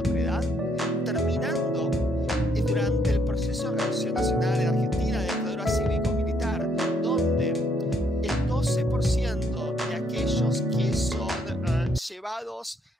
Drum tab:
HH |x-x-x-x-x-x-x-x-|x-x-x-x-x-x-x-x-|x-x-x-x-x-x-x-x-|x-x-x-x-x-x-x-x-|
CP |----x-------x---|----x-------x---|----x-------x---|----x-------x---|
SD |----------------|----------------|----------------|-----------r----|
BD |o---------o-----|o---------o---oo|o---------o-----|o---------o---oo|